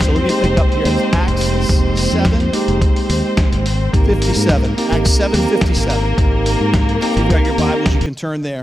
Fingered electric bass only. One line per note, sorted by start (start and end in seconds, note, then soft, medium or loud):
0.00 0.24 F2 medium
0.44 0.54 F1 medium
0.85 0.96 D#2 medium
1.28 1.64 F1 medium
1.69 2.06 F1 medium
2.12 2.48 F2 medium
2.68 2.78 F1 medium
3.10 3.21 D#2 medium
3.52 3.89 G#1 medium
3.94 4.31 G#1 medium
4.36 4.73 G#2 medium
4.92 5.03 G#1 medium
5.34 5.45 D#2 medium
5.76 6.13 G#1 medium
6.18 6.55 G#1 medium
6.61 6.97 G#2 medium
7.17 7.27 G#1 medium
7.58 7.69 D#2 medium
8.01 8.06 G#1 medium